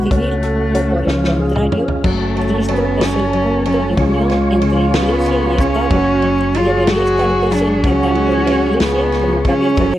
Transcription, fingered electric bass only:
0, 0, Header, 1, 2, 480
1, 0, Start_track
1, 0, Key_signature, 3, "minor"
1, 0, Tempo, 643708
1, 86, Time_signature, 6, 3, 24, 8
1, 7413, End_track
2, 0, Start_track
2, 0, Title_t, "Fingered electric bass"
2, 0, Program_c, 0, 33
2, 83, Note_on_c, 0, 37, 92
2, 775, Note_off_c, 0, 37, 0
2, 797, Note_on_c, 0, 37, 92
2, 1253, Note_off_c, 0, 37, 0
2, 1524, Note_on_c, 0, 30, 92
2, 2935, Note_off_c, 0, 30, 0
2, 2967, Note_on_c, 0, 37, 98
2, 4376, Note_off_c, 0, 37, 0
2, 4404, Note_on_c, 0, 30, 99
2, 5845, Note_off_c, 0, 30, 0
2, 5845, Note_on_c, 0, 37, 100
2, 6535, Note_off_c, 0, 37, 0
2, 6567, Note_on_c, 0, 37, 94
2, 7017, Note_off_c, 0, 37, 0
2, 7285, Note_on_c, 0, 30, 97
2, 7413, Note_off_c, 0, 30, 0
2, 7413, End_track
0, 0, End_of_file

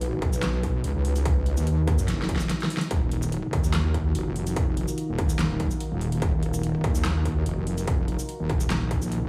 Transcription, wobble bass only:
0, 0, Header, 1, 2, 480
1, 0, Start_track
1, 0, Key_signature, -6, "minor"
1, 0, Tempo, 413793
1, 1455, Time_signature, 4, 2, 24, 8
1, 10771, End_track
2, 0, Start_track
2, 0, Title_t, "Wobble bass"
2, 0, Program_c, 0, 39
2, 0, Note_on_c, 0, 35, 94
2, 238, Note_off_c, 0, 35, 0
2, 255, Note_on_c, 0, 35, 98
2, 957, Note_off_c, 0, 35, 0
2, 976, Note_on_c, 0, 37, 100
2, 1083, Note_off_c, 0, 37, 0
2, 1103, Note_on_c, 0, 37, 100
2, 1802, Note_off_c, 0, 37, 0
2, 1823, Note_on_c, 0, 39, 96
2, 2282, Note_off_c, 0, 39, 0
2, 2302, Note_on_c, 0, 42, 92
2, 2397, Note_off_c, 0, 42, 0
2, 2415, Note_on_c, 0, 30, 102
2, 2895, Note_off_c, 0, 30, 0
2, 3375, Note_on_c, 0, 27, 96
2, 3597, Note_off_c, 0, 27, 0
2, 3614, Note_on_c, 0, 27, 97
2, 4076, Note_off_c, 0, 27, 0
2, 4095, Note_on_c, 0, 39, 96
2, 4797, Note_off_c, 0, 39, 0
2, 4814, Note_on_c, 0, 29, 95
2, 4922, Note_off_c, 0, 29, 0
2, 4942, Note_on_c, 0, 29, 102
2, 5642, Note_off_c, 0, 29, 0
2, 5903, Note_on_c, 0, 27, 95
2, 6362, Note_off_c, 0, 27, 0
2, 6383, Note_on_c, 0, 27, 99
2, 6477, Note_off_c, 0, 27, 0
2, 6495, Note_on_c, 0, 30, 100
2, 6602, Note_off_c, 0, 30, 0
2, 6862, Note_on_c, 0, 27, 101
2, 7197, Note_off_c, 0, 27, 0
2, 7215, Note_on_c, 0, 27, 95
2, 7437, Note_off_c, 0, 27, 0
2, 7455, Note_on_c, 0, 27, 98
2, 7917, Note_off_c, 0, 27, 0
2, 7935, Note_on_c, 0, 39, 100
2, 8637, Note_off_c, 0, 39, 0
2, 8656, Note_on_c, 0, 29, 99
2, 8763, Note_off_c, 0, 29, 0
2, 8782, Note_on_c, 0, 29, 97
2, 9482, Note_off_c, 0, 29, 0
2, 9743, Note_on_c, 0, 27, 100
2, 10202, Note_off_c, 0, 27, 0
2, 10223, Note_on_c, 0, 34, 98
2, 10682, Note_off_c, 0, 34, 0
2, 10703, Note_on_c, 0, 29, 95
2, 10771, Note_off_c, 0, 29, 0
2, 10771, End_track
0, 0, End_of_file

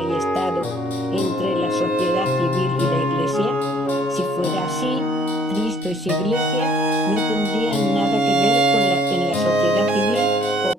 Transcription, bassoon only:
0, 0, Header, 1, 2, 480
1, 0, Start_track
1, 0, Tempo, 544465
1, 1031, Time_signature, 3, 2, 24, 8
1, 9462, End_track
2, 0, Start_track
2, 0, Title_t, "Bassoon"
2, 0, Program_c, 0, 70
2, 0, Note_on_c, 0, 42, 50
2, 545, Note_on_c, 0, 46, 52
2, 558, Note_off_c, 0, 42, 0
2, 1020, Note_off_c, 0, 46, 0
2, 1025, Note_on_c, 0, 44, 57
2, 1964, Note_off_c, 0, 44, 0
2, 1984, Note_on_c, 0, 48, 60
2, 2465, Note_on_c, 0, 49, 65
2, 2478, Note_off_c, 0, 48, 0
2, 3903, Note_on_c, 0, 51, 51
2, 3917, Note_off_c, 0, 49, 0
2, 5121, Note_off_c, 0, 51, 0
2, 5361, Note_on_c, 0, 51, 63
2, 6766, Note_off_c, 0, 51, 0
2, 6807, Note_on_c, 0, 49, 61
2, 8208, Note_off_c, 0, 49, 0
2, 8231, Note_on_c, 0, 44, 71
2, 9462, Note_off_c, 0, 44, 0
2, 9462, End_track
0, 0, End_of_file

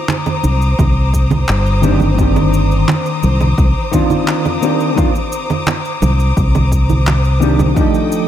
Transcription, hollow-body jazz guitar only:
0, 0, Header, 1, 2, 480
1, 0, Start_track
1, 0, Tempo, 697674
1, 1501, Time_signature, 4, 2, 24, 8
1, 5694, End_track
2, 0, Start_track
2, 0, Title_t, "Hollow-body jazz guitar"
2, 0, Program_c, 0, 26
2, 1248, Note_on_c, 0, 51, 86
2, 1252, Note_on_c, 0, 58, 80
2, 1257, Note_on_c, 0, 60, 77
2, 1266, Note_on_c, 0, 62, 78
2, 1269, Note_on_c, 0, 67, 95
2, 1466, Note_off_c, 0, 51, 0
2, 1468, Note_off_c, 0, 58, 0
2, 1470, Note_off_c, 0, 60, 0
2, 1473, Note_on_c, 0, 51, 80
2, 1475, Note_off_c, 0, 62, 0
2, 1476, Note_off_c, 0, 67, 0
2, 1484, Note_on_c, 0, 58, 66
2, 1495, Note_on_c, 0, 60, 71
2, 1507, Note_on_c, 0, 62, 66
2, 1520, Note_on_c, 0, 67, 90
2, 2659, Note_off_c, 0, 51, 0
2, 2664, Note_off_c, 0, 58, 0
2, 2670, Note_off_c, 0, 60, 0
2, 2675, Note_off_c, 0, 62, 0
2, 2682, Note_off_c, 0, 67, 0
2, 2693, Note_on_c, 0, 51, 87
2, 2696, Note_on_c, 0, 58, 77
2, 2704, Note_on_c, 0, 60, 76
2, 2710, Note_on_c, 0, 62, 80
2, 2718, Note_on_c, 0, 65, 97
2, 3148, Note_off_c, 0, 51, 0
2, 3150, Note_off_c, 0, 58, 0
2, 3154, Note_off_c, 0, 60, 0
2, 3157, Note_off_c, 0, 62, 0
2, 3161, Note_off_c, 0, 65, 0
2, 3170, Note_on_c, 0, 51, 74
2, 3177, Note_on_c, 0, 58, 72
2, 3181, Note_on_c, 0, 60, 74
2, 3186, Note_on_c, 0, 62, 72
2, 3193, Note_on_c, 0, 67, 84
2, 3387, Note_off_c, 0, 51, 0
2, 3390, Note_off_c, 0, 58, 0
2, 3392, Note_off_c, 0, 60, 0
2, 3395, Note_off_c, 0, 62, 0
2, 3399, Note_off_c, 0, 67, 0
2, 3403, Note_on_c, 0, 51, 76
2, 3409, Note_on_c, 0, 58, 72
2, 3414, Note_on_c, 0, 60, 68
2, 3420, Note_on_c, 0, 62, 71
2, 3427, Note_on_c, 0, 65, 83
2, 3497, Note_off_c, 0, 51, 0
2, 3500, Note_off_c, 0, 58, 0
2, 3502, Note_off_c, 0, 60, 0
2, 3505, Note_off_c, 0, 62, 0
2, 3509, Note_off_c, 0, 65, 0
2, 5091, Note_on_c, 0, 51, 83
2, 5097, Note_on_c, 0, 58, 79
2, 5100, Note_on_c, 0, 60, 77
2, 5106, Note_on_c, 0, 62, 79
2, 5114, Note_on_c, 0, 67, 100
2, 5307, Note_off_c, 0, 51, 0
2, 5310, Note_off_c, 0, 58, 0
2, 5312, Note_off_c, 0, 60, 0
2, 5315, Note_off_c, 0, 62, 0
2, 5319, Note_off_c, 0, 67, 0
2, 5324, Note_on_c, 0, 53, 74
2, 5334, Note_on_c, 0, 57, 74
2, 5344, Note_on_c, 0, 62, 68
2, 5358, Note_on_c, 0, 63, 73
2, 5370, Note_on_c, 0, 67, 83
2, 5694, Note_off_c, 0, 53, 0
2, 5694, Note_off_c, 0, 57, 0
2, 5694, Note_off_c, 0, 62, 0
2, 5694, Note_off_c, 0, 63, 0
2, 5694, Note_off_c, 0, 67, 0
2, 5694, End_track
0, 0, End_of_file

